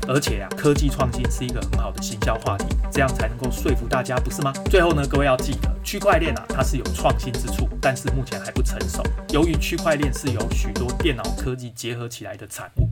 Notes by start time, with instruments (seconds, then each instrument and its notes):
0.03 synth arpeggio sound G3, cross-stick, closed hi-hat
0.16 shaker
0.27 synth arpeggio sound G3, kick, cross-stick, percussion blips, shaker
0.51 synth arpeggio sound G3, cross-stick, closed hi-hat
0.65 shaker
0.76 fm bass G1, kick, shaker
0.89 synth arpeggio sound G3
1.00 fm bass D2, cross-stick, closed hi-hat, mid tom, percussion blips
1.13 fm bass G1, synth arpeggio sound G3, shaker
1.25 kick, cross-stick, shaker
1.38 synth arpeggio sound G3
1.49 fm bass G1, closed hi-hat
1.62 fm bass A#1, kick, shaker
1.73 synth arpeggio sound G3, kick, percussion blips, shaker
1.98 fm bass F1, synth arpeggio sound G3, closed hi-hat
2.11 shaker
2.22 synth arpeggio sound G3, kick, cross-stick, shaker
2.35 cross-stick
2.46 fm bass G2, closed hi-hat, percussion blips
2.60 fm bass G1, synth arpeggio sound G3, cross-stick, mid tom, shaker
2.71 fm bass G1, kick, shaker
2.84 synth arpeggio sound G3
2.95 fm bass D2, cross-stick, closed hi-hat, mid tom
3.08 fm bass G1, synth arpeggio sound G3, shaker
3.20 kick, cross-stick, percussion blips, shaker
3.44 fm bass G1, synth arpeggio sound G3, closed hi-hat
3.57 fm bass A#1, shaker
3.68 synth arpeggio sound G3, kick, shaker
3.82 fm bass G1
3.93 synth arpeggio sound G3, cross-stick, closed hi-hat, percussion blips
4.06 shaker
4.17 kick, cross-stick, shaker
4.30 synth arpeggio sound G3
4.42 cross-stick, closed hi-hat
4.55 synth arpeggio sound G3, shaker
4.66 fm bass G1, kick, percussion blips, shaker
4.79 synth arpeggio sound G3
4.90 fm bass D2, cross-stick, closed hi-hat, mid tom
5.04 fm bass G1, shaker
5.15 synth arpeggio sound G3, kick, cross-stick, shaker
5.39 fm bass G1, synth arpeggio sound G3, closed hi-hat, percussion blips
5.52 fm bass A#1, kick, shaker
5.63 synth arpeggio sound G3, kick, shaker
5.88 fm bass F1, closed hi-hat
6.01 synth arpeggio sound G3, shaker
6.12 fm bass D1, kick, cross-stick, percussion blips, shaker
6.25 fm bass D2, synth arpeggio sound A#3, cross-stick
6.37 closed hi-hat
6.50 fm bass G1, synth arpeggio sound G3, cross-stick, mid tom, shaker
6.61 fm bass G1, synth arpeggio sound G3, kick, percussion blips, shaker
6.85 fm bass D2, cross-stick, open hi-hat, mid tom
6.99 fm bass G1, synth arpeggio sound G3, shaker
7.10 kick, cross-stick, shaker
7.23 synth arpeggio sound G3
7.34 fm bass G1, open hi-hat, percussion blips
7.47 fm bass A#1, synth arpeggio sound G3, shaker
7.59 kick, shaker
7.72 fm bass G1
7.83 synth arpeggio sound G3, cross-stick, open hi-hat
7.96 shaker
8.07 synth arpeggio sound G3, kick, cross-stick, percussion blips, shaker
8.32 synth arpeggio sound G3, cross-stick, open hi-hat
8.45 shaker
8.56 fm bass G1, kick, shaker
8.69 synth arpeggio sound G3
8.81 fm bass D2, cross-stick, open hi-hat, mid tom, percussion blips
8.94 fm bass G1, synth arpeggio sound G3, shaker
9.05 kick, cross-stick, shaker
9.18 synth arpeggio sound G3
9.29 fm bass G1, open hi-hat
9.43 fm bass A#1, kick, shaker
9.54 synth arpeggio sound G3, kick, percussion blips, shaker
9.78 fm bass F1, synth arpeggio sound G3, open hi-hat
9.91 shaker
10.03 synth arpeggio sound G3, kick, cross-stick, shaker
10.16 cross-stick
10.27 fm bass G2, open hi-hat, percussion blips
10.40 fm bass G1, synth arpeggio sound G3, cross-stick, mid tom, shaker
10.51 fm bass G1, kick, shaker
10.64 synth arpeggio sound G3
10.76 fm bass D2, cross-stick, open hi-hat, mid tom
10.89 fm bass G1, synth arpeggio sound G3, shaker
11.00 kick, cross-stick, percussion blips, shaker
11.24 fm bass G1, synth arpeggio sound G3, open hi-hat
11.38 fm bass A#1, shaker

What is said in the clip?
而且啊，科技创新是一个很好的行销话题，这样才能够说服大家，不是吗？最后呢，各位要记得，区块链啊，它是有创新之处，但是目前还不成熟。由于区块链是由许多电脑科技结合起来的产。